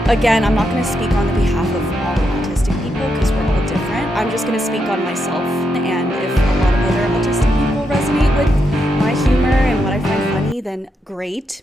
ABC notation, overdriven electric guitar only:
X:1
M:4/4
L:1/8
Q:1/4=114
K:Gm
V:1 name="Overdriven electric guitar" clef=bass
[D,A,D]2 [F,CF] [F,,C,F,]4 [C,G,C] | [G,,D,G,] z [G,,D,] [D,A,D]2 [G,,D,G,] [B,,F,B,]2 | [D,A,D]2 [F,CF] [F,,C,F,]4 [C,G,C] | [G,,D,G,] [B,,F,B,]3 [D,A,D] z [G,,D,G,] [F,,C,F,] |
[G,,D,] [G,,D,G,]2 [F,CF] [G,,D,G,] [G,,D,] [G,DG] [G,,D,] |]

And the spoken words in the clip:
Again, I'm not going to speak on the behalf of all autistic people because we're all different. I'm just going to speak on myself. And if a lot of other autistic people resonate with my humor and what I find funny, then great.